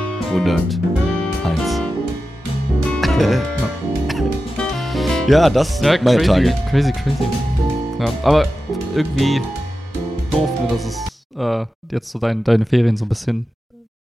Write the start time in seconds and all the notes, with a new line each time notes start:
Already playing: G#2 D#4 F#4
0.20 F#2 C4 D#4, snare
0.45 F3 G#3 A#3 C4 F#4, floor tom
0.57 F2, hi-hat pedal, high tom
0.83 F3 G3 A#3 D4 F4, high tom
0.95 G2 D4 G4, kick, crash
1.32 F2, kick, hi-hat pedal, ride
1.45 D2
1.57 A#1 F3 G3 A#3 D4 F4 G4, snare, ride
1.70 D2, kick, ride
1.95 D3 G#3 A#3 C#4 G#4, muted upright bass stroke
2.08 A#1, kick, ride
2.45 C#2, kick, snare, ride
2.69 D3 G#3 A#3 C#4 F#4, kick
2.82 D2 D4 F#4, kick, hi-hat pedal, ride
3.05 D#3 G3 A#3 C#4 D4 E4 F4, kick, ride
3.20 D#2 A#3 D4, kick, ride
3.45 ride
3.58 F2, kick, hi-hat pedal, ride
3.81 D#3 G3 A#3 D4 F4
3.95 D2, kick, ride
4.18 D3 G#3 A#3 C4 G4, muted upright bass stroke, kick
4.32 A#1, kick, ride
4.45 snare
4.56 D#4 G4, snare, ride
4.69 C2 D4 F4, kick, ride
4.94 D3 F#3 A3 C4 D#4 F#4
5.07 D2 C4 E4, kick, snare, hi-hat pedal, ride
5.31 D3 F#3 G3 B3 G4, kick, ride
5.45 G1, kick, ride
5.69 D5, kick, ride
5.82 A1, kick, hi-hat pedal
6.06 D3 G3 B3 F#4 E5, ride
6.19 B1, kick, ride
6.44 F5, snare
6.57 G#1, kick, ride
6.84 F#5
6.94 A#1, kick, ride
7.08 snare
7.19 F#3 A#3 C4 G#4 G#5, snare
7.32 C2, kick, snare, hi-hat pedal, ride
7.56 F3 A#3 D4 A#4 A5, kick, ride
7.70 A#1, kick, ride
8.06 D2 E5, kick, snare, hi-hat pedal, ride
8.30 D5, kick, ride
8.44 E2, kick, ride
8.56 D2
8.68 A#1 F#3 A#3 E4 G#4
8.81 F#2, kick, ride
8.92 E2
9.05 C#2, ride
9.18 G#2 F#3 A#3 E4 G#4, kick, hi-hat pedal, ride
9.23 A#5
9.43 G#5, muted upright bass stroke, ride
9.56 F#2, kick, ride
9.94 F2 F3 C4 E4 A4, kick, ride
10.18 kick, ride
10.31 C2 F3 C4 E4 C5 G5, kick, hi-hat pedal, ride
10.56 F5, ride
10.69 A1, kick, ride
10.94 A5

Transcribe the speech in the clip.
101. Genau, ja. Ja, das sind Ja, meine crazy, Tage. crazy, crazy. Ja, aber irgendwie doof, ne, dass es äh, jetzt so dein, deine Ferien so ein bisschen